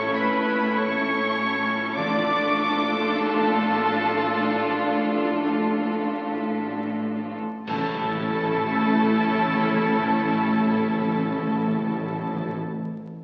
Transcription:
Already playing: double bass section A1, cello section A2, french horn section A3 C#4, viola section A3 C#4, violin section E4 A4 C#6, oboe C#5, clarinet C#5
0.17 clarinet B4, oboe B4, violin section B5
0.75 french horn section A3 C#4, clarinet C#5, oboe C#5, violin section C#6
1.37 french horn section F#3
1.95 double bass section A1, timpani A2, french horn section F3 D4, viola section A3 D4, violin section F4 A4 D6, oboe D5, clarinet D5
3.22 french horn section F3 D4, oboe A4, clarinet A4, violin section A5
7.67 double bass section A1, cello section A2, timpani A2, french horn section E3 C#4, viola section A3 C#4, violin section E4 A4 A5, oboe A4, clarinet A4, concert bass drum, crash
7.76 timpani A2
7.83 timpani A2
7.91 timpani A2
7.98 timpani A2
8.05 timpani A2
8.12 timpani A2
8.20 timpani A2
8.27 timpani A2
8.34 timpani A2
8.42 timpani A2
8.50 timpani A2
8.57 timpani A2
8.65 timpani A2
8.72 timpani A2
8.79 timpani A2
8.87 timpani A2
8.95 timpani A2
9.03 timpani A2
9.11 timpani A2
9.17 timpani A2
9.24 timpani A2
9.32 timpani A2
9.39 timpani A2
9.47 timpani A2
9.54 timpani A2
9.62 timpani A2
9.69 timpani A2
9.77 timpani A2
9.85 timpani A2
9.91 timpani A2
9.99 timpani A2
10.06 timpani A2
10.13 timpani A2
10.20 timpani A2
10.27 timpani A2
10.35 timpani A2
10.43 timpani A2
10.50 timpani A2
10.58 timpani A2
10.65 timpani A2
10.72 timpani A2
10.79 timpani A2
10.87 timpani A2
10.94 timpani A2
11.02 timpani A2
11.10 timpani A2
11.17 timpani A2
11.24 timpani A2
11.31 timpani A2
11.38 timpani A2
11.46 timpani A2
11.53 timpani A2
11.60 timpani A2
11.68 timpani A2
11.75 timpani A2
11.82 timpani A2
11.89 timpani A2
11.96 timpani A2
12.03 timpani A2
12.11 timpani A2
12.19 timpani A2
12.26 timpani A2
12.34 timpani A2
12.41 timpani A2
12.49 timpani A2

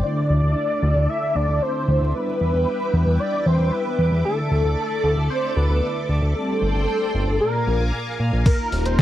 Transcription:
Already playing: string machine D5 D6
0.04 analog polysynth D3 A3 D4 E4 D5, string machine A4 E5, analog synth lead D5
0.30 analog synth bass D2
0.43 analog synth bass D2
0.83 analog synth bass D2
0.96 analog synth bass D2
1.09 analog synth lead E5
1.35 analog synth bass D2, analog synth lead D5
1.49 analog synth bass D2
1.62 analog synth lead C5
1.88 analog synth bass D2
2.01 analog synth bass D2
2.14 analog polysynth G3 D4 E4, string machine B4 G5 D6, analog synth lead B4
2.41 analog synth bass E2
2.54 analog synth bass E2
2.93 analog synth bass E2
3.07 analog synth bass E2
3.20 analog synth lead D5
3.46 analog synth bass E2, analog synth lead C5
3.59 analog synth bass E2
3.72 analog synth lead B4
3.99 analog synth bass E2
4.12 analog synth bass E2
4.25 analog polysynth D3 A3 D4 E4 D5, string machine A4 D5, analog synth lead A4
4.51 analog synth bass D2
4.64 analog synth bass D2
5.04 analog synth bass D2
5.17 analog synth bass D2
5.30 analog synth lead C5
5.56 analog synth bass D2, analog synth lead B4
5.70 analog synth bass D2
6.09 analog synth bass D2
6.22 analog synth bass D2
6.35 analog polysynth G3 C4 D4 G4 D5, analog synth lead A4, string machine C5 D5 G5
6.62 analog synth bass G1
6.75 analog synth bass G1
7.14 analog synth bass G1
7.28 analog synth bass G1
7.40 analog polysynth A#2 A#3 F4 D5, analog synth lead A#4, string machine A#4 F5 G#5 D6
7.67 analog synth bass A#1
7.80 analog synth bass A#1
8.20 analog synth bass A#2
8.33 analog synth bass A#1
8.46 string machine D#4 F4 A#4, analog synth lead A#4, kick, closed hi-hat, crash
8.72 analog synth bass D#1, open hi-hat
8.85 analog synth bass D#1, analog synth lead C5, closed hi-hat
8.99 kick, snare, closed hi-hat

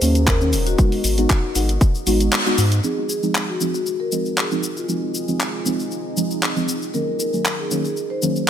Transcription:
Already playing: ambient pad C#4 D#4 F#4 A#4 D#5, marimba C5
0.01 analog synth bass D#2, synth stab D#3 F#3 A#3 C#4, open hi-hat, cabasa
0.15 closed hi-hat, cabasa
0.27 marimba A#4, kick, clap, closed hi-hat, cabasa
0.41 synth stab D#3 F#3 A#3 C#4, cabasa
0.53 analog synth bass D#1, open hi-hat, cabasa
0.67 marimba F#4, closed hi-hat, cabasa
0.78 synth stab G#3 B3 D#4 F#4, ambient pad B3 G#4 D#5, kick, closed hi-hat, cabasa
0.92 open hi-hat
1.04 analog synth bass G#1, open hi-hat, cabasa
1.18 synth stab G#3 B3 D#4 F#4, closed hi-hat, cabasa
1.30 kick, clap, closed hi-hat, cabasa
1.55 analog synth bass G#1, synth stab G#3 B3 D#4 F#4, open hi-hat, cabasa
1.69 closed hi-hat, cabasa
1.81 kick, closed hi-hat, cabasa
1.95 cabasa
2.07 analog synth bass G#1, synth stab G#3 B3 D#4 F#4, open hi-hat, cabasa
2.20 closed hi-hat, cabasa
2.32 clap, closed hi-hat, cabasa
2.46 synth stab G#3 B3 D#4 F#4, cabasa
2.58 analog synth bass G#2, open hi-hat, cabasa
2.72 closed hi-hat, cabasa
2.83 synth stab F3 G#3 C4 D#4, ambient pad C4 D#4 F4 G#4 D#5, marimba G#4, cabasa
3.09 marimba G#4, cabasa
3.23 synth stab F3 G#3 C4 D#4, cabasa
3.35 clap, cabasa
3.49 marimba F#4
3.60 synth stab F3 G#3 C4 D#4, cabasa
3.74 marimba F#4, cabasa
3.86 cabasa
4.00 marimba A#4
4.12 synth stab F3 G#3 C4 D#4, cabasa
4.26 cabasa
4.37 marimba G#4, clap, cabasa
4.51 synth stab F3 G#3 C4 D#4, cabasa
4.63 cabasa
4.77 marimba F4, cabasa
4.89 synth stab F3 G#3 C4 D#4, cabasa
5.14 cabasa
5.28 synth stab F3 G#3 C4 D#4, cabasa
5.40 clap, cabasa
5.66 synth stab F3 G#3 C4 D#4, cabasa
5.79 cabasa
5.91 cabasa
6.17 synth stab F3 G#3 C4 D#4, cabasa
6.31 cabasa
6.43 clap, cabasa
6.56 synth stab F3 G#3 C4 D#4, cabasa
6.68 cabasa
6.82 cabasa
6.94 synth stab D#3 F#3 A#3 C#4, ambient pad C#4 F#4 A#4, marimba A#4, cabasa
7.20 marimba A#4, cabasa
7.33 synth stab D#3 F#3 A#3 C#4, cabasa
7.45 clap, cabasa
7.59 marimba G#4
7.71 synth stab D#3 F#3 A#3 C#4, cabasa
7.85 marimba G#4, cabasa
7.97 cabasa
8.10 marimba C5
8.22 synth stab D#3 F#3 A#3 C#4, cabasa
8.36 cabasa

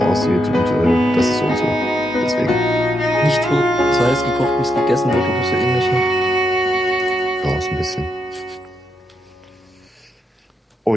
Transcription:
Already playing: grand piano G#1 G#2 B3 D#4 G#4
0.21 grand piano B3 D#4 G#4
0.53 grand piano B3 D#4 B4
0.84 grand piano B3 D#4 G#4, cello B3
1.17 grand piano B3 D#4 F#4
1.49 grand piano B3 D#4 G#4, cello D#4
1.82 grand piano B3 D#4 F#4
2.14 grand piano B3 D#4 B4
2.47 grand piano A#1 A#2 D#4 F4 F#4, cello D#4
2.80 grand piano D#4 F4 F#4
2.98 cello D#4
3.12 grand piano D#4 F4 G#4
3.45 grand piano D#4 F4 F#4, cello F4
3.78 grand piano C#2 C#3 C#4 F4 G#4
4.10 grand piano C#4 F4 G#4
4.42 grand piano C#4 F4 G#4
4.76 grand piano C#4 F4 G#4
5.08 grand piano F#2 C#4 F#4, cello F#4
5.13 grand piano A#4

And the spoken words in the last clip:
aussieht und äh, das ist so und so. Deswegen. Nichts wird so heiß gekocht, wie es gegessen wird oder so ähnlich, ne? Ja, so ein bisschen. Oh,